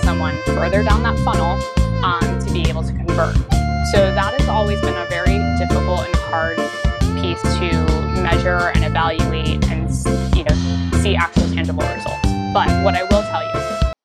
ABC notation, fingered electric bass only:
X:1
M:4/4
L:1/16
Q:"Swing 16ths" 1/4=69
K:F
V:1 name="Fingered electric bass" clef=bass
F,, z D,, E,, D,, C,, C,, z A,,, z C,, D,, C,,2 A,,, z | D,,2 C,, z D,,2 z2 E,,2 D,, z4 z | F,, z D,, E,, D,, C,, C,, z A,,, z C,, D,, C,,2 C,, z | F,,2 E,, z F,,2 z2 G,,2 F,, z4 z |]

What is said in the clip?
someone further down that funnel um, to be able to convert. So that has always been a very difficult and hard piece to measure and evaluate and you know see actual tangible results. But what I will tell you,